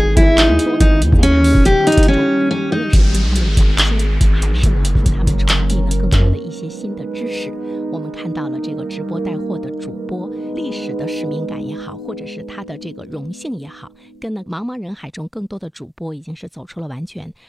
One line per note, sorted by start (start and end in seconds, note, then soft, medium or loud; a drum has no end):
0.00 0.15 G#1 loud
0.00 2.90 D#3 medium
0.00 1.21 G#3 medium
0.00 1.21 B3 medium
0.00 0.15 G#4 medium
0.00 1.21 G#4 medium
0.17 0.50 G#1 loud
0.17 0.37 E4 medium
0.17 kick medium
0.17 closed hi-hat medium
0.38 0.78 D#4 medium
0.38 clap loud
0.38 closed hi-hat medium
0.49 0.59 D#2 loud
0.59 closed hi-hat medium
0.80 1.03 G#1 loud
0.80 1.00 D#4 medium
0.80 kick medium
0.80 closed hi-hat medium
1.02 1.12 D#2 loud
1.02 closed hi-hat medium
1.12 1.53 D#2 loud
1.12 kick loud
1.23 2.92 G3 medium
1.23 2.92 A#3 medium
1.23 1.63 C#4 loud
1.23 2.92 G4 medium
1.23 closed hi-hat medium
1.44 open hi-hat loud
1.55 1.75 D#1 loud
1.55 kick loud
1.65 1.86 G4 medium
1.65 closed hi-hat medium
1.87 2.07 D#4 medium
1.87 closed hi-hat medium
1.92 closed hi-hat medium
1.97 2.08 G1 loud
1.97 kick loud
1.97 closed hi-hat medium
2.03 closed hi-hat medium
2.08 2.48 C#4 medium
2.51 2.71 C#4 medium
2.72 2.92 D#4 medium
2.93 3.27 G#1 loud
2.93 4.62 D#3 medium
2.93 4.62 G#3 medium
2.93 4.62 B3 medium
2.93 4.62 G#4 medium
2.93 kick loud
2.93 closed hi-hat medium
2.93 downlifter medium
3.15 closed hi-hat medium
3.25 3.43 B1 loud
3.36 closed hi-hat medium
3.41 3.56 G#1 loud
3.57 4.18 G#1 loud
3.57 kick medium
3.57 closed hi-hat medium
3.78 clap loud
3.78 closed hi-hat medium
3.99 closed hi-hat medium
4.21 4.54 G#1 loud
4.21 kick medium
4.21 closed hi-hat medium
4.42 closed hi-hat medium
4.53 4.63 B1 loud
4.63 4.94 F#1 loud
4.63 6.32 F#3 medium
4.63 6.32 A#3 medium
4.63 6.32 C#4 medium
4.63 6.32 A#4 medium
4.63 kick loud
4.63 closed hi-hat medium
4.85 closed hi-hat medium
4.95 5.06 F#1 loud
4.95 kick loud
5.06 5.26 F#1 loud
5.06 kick medium
5.06 closed hi-hat medium
5.27 6.09 F#1 loud
5.27 kick medium
5.27 closed hi-hat medium
5.49 clap loud
5.49 closed hi-hat medium
5.70 closed hi-hat medium
5.91 closed hi-hat medium
6.12 6.33 F#2 loud
6.12 kick loud
6.12 clap medium
6.12 closed hi-hat medium
6.34 8.02 G#3 medium
6.34 8.02 B3 medium
6.34 9.71 D#4 medium
6.34 8.02 B4 medium
8.04 9.72 G3 medium
8.04 9.72 A#3 medium
8.04 9.72 A#4 medium
9.74 13.91 G#3 medium
9.74 13.91 B3 medium
9.74 13.91 D#4 medium
9.74 13.91 B4 medium